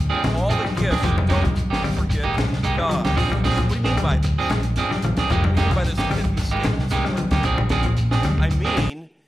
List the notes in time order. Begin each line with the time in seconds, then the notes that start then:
0.10 F3 C4 D4 G#4, muted fingered electric bass stroke
0.23 A#1 G#3, muted clean electric guitar stroke, snare, closed hi-hat, high conga, low conga, shekere
0.37 closed hi-hat
0.49 F3 C4 D4 G#4, closed hi-hat, shekere
0.64 G3, muted clean electric guitar stroke, snare, high conga
0.77 A#1 F3, muted clean electric guitar stroke, closed hi-hat, low conga, shekere
0.90 C4 D4 G#4, muted fingered electric bass stroke, kick, snare, closed hi-hat
1.03 F1 F3 G#3 A#3 G4, muted clean electric guitar stroke, kick, closed hi-hat, shekere
1.18 G3, muted clean electric guitar stroke, high conga
1.29 G#3 A#3 D#4 G4, kick, snare, closed hi-hat, low conga, shekere
1.44 C2 F3, muted clean electric guitar stroke, kick, closed hi-hat, high conga
1.56 closed hi-hat, shekere
1.70 G#1 A#3 D#4 G4, snare
1.83 G3, muted clean electric guitar stroke, open hi-hat, high conga, low conga, shekere
1.97 muted clean electric guitar stroke, kick, closed hi-hat
2.10 muted clean electric guitar stroke, kick, closed hi-hat, shekere
2.24 G#3 A#3 D#4 G4
2.37 A#1 G#3, muted clean electric guitar stroke, snare, closed hi-hat, high conga, shekere
2.52 C2, snare
2.63 G#3 A#3 D#4 G4, closed hi-hat, shekere
2.77 G3, muted clean electric guitar stroke, high conga
2.89 F3, muted clean electric guitar stroke, closed hi-hat, low conga, shekere
3.04 D2 A#3 D#4 G4, kick, snare, closed hi-hat
3.16 A#1 F3 C4 D4 G#4, kick, closed hi-hat, shekere
3.31 A#1 G3, muted clean electric guitar stroke, high conga
3.44 F3 C4 D4 G#4, kick, snare, closed hi-hat, shekere
3.57 A#2 F3, muted clean electric guitar stroke, kick, snare, closed hi-hat, high conga
3.69 closed hi-hat, shekere
3.84 A#1 C4 D4 G#4, snare
3.97 D2 G3, muted clean electric guitar stroke, closed hi-hat, high conga, low conga, shekere
4.11 muted clean electric guitar stroke, kick
4.23 muted clean electric guitar stroke, closed hi-hat, shekere
4.37 F3 C4 D4 G#4, muted fingered electric bass stroke
4.49 A#1 G#3, snare, closed hi-hat, high conga, shekere
4.63 closed hi-hat
4.76 F3 C4 D4 G#4, snare, closed hi-hat, shekere
4.91 G3, muted clean electric guitar stroke, snare, high conga
5.02 A#1 F3, muted clean electric guitar stroke, closed hi-hat, low conga, shekere
5.17 C4 D4 G#4, muted fingered electric bass stroke, kick, snare, closed hi-hat
5.30 F1 F3 G#3 A#3 D#4 G4, kick, closed hi-hat, shekere
5.44 G3, muted clean electric guitar stroke, high conga
5.57 G#3 A#3 D#4 G4, kick, snare, closed hi-hat, shekere
5.71 C2 F3, muted clean electric guitar stroke, kick, snare, closed hi-hat
5.84 closed hi-hat, high conga, shekere
5.98 G#1 A#3 D#4 G4, snare
6.10 G3, muted clean electric guitar stroke, snare, open hi-hat, high conga, low conga, shekere
6.24 muted clean electric guitar stroke, kick, closed hi-hat
6.37 muted clean electric guitar stroke, kick, snare, closed hi-hat, shekere
6.51 G#3 A#3 D#4 G4
6.64 A#1 G#3, snare, closed hi-hat, high conga, shekere
6.77 C2, snare
6.91 G#3 A#3 D#4 G4, snare, closed hi-hat, shekere
7.05 G3, muted clean electric guitar stroke, snare, high conga
7.17 F3, muted clean electric guitar stroke, closed hi-hat, high conga, low conga, shekere
7.31 D2 A#3 D#4 G4, kick, snare, closed hi-hat
7.43 A#1 F3 C4 D4 G#4, muted clean electric guitar stroke, kick, closed hi-hat, shekere
7.58 A#1 G3, muted clean electric guitar stroke, high conga
7.69 F3 C4 D4 G#4, kick, snare, closed hi-hat, low conga, shekere
7.83 A#2 F3, muted clean electric guitar stroke, kick, closed hi-hat
7.97 closed hi-hat, shekere
8.11 A#1 C4 D4 G#4, snare
8.23 D2 G3, muted clean electric guitar stroke, snare, closed hi-hat, high conga, low conga, shekere
8.38 muted clean electric guitar stroke, kick
8.50 muted clean electric guitar stroke, closed hi-hat, shekere
8.65 F3 C4 D4 G#4, muted fingered electric bass stroke, snare
8.77 A#1 G#3, muted clean electric guitar stroke, snare, closed hi-hat, high conga, low conga, shekere